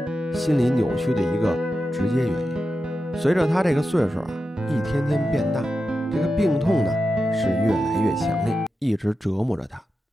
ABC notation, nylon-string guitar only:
X:1
M:4/4
L:1/16
Q:1/4=54
K:Am
V:1 name="Nylon-string guitar"
E, ^G, B, G, ^G B, G, B, E, G, B, G, G B, G, B, | A,, A, E, C E C E, A, A,, E, A, C E C E, A, |]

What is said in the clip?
心理扭曲的一个直接原因。随着他这个岁数啊，一天天变大，这个病痛呢。是越来越强烈，一直折磨着他。